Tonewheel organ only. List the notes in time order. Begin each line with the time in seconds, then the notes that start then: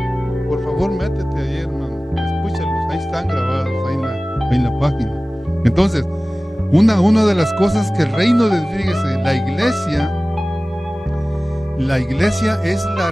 Already playing: C#4 F#4 G4 B4
1.01 C#4 E4 G4 A4
5.45 F#3 D4 G#4 C#5
9.93 F#3 G#4 B4 D5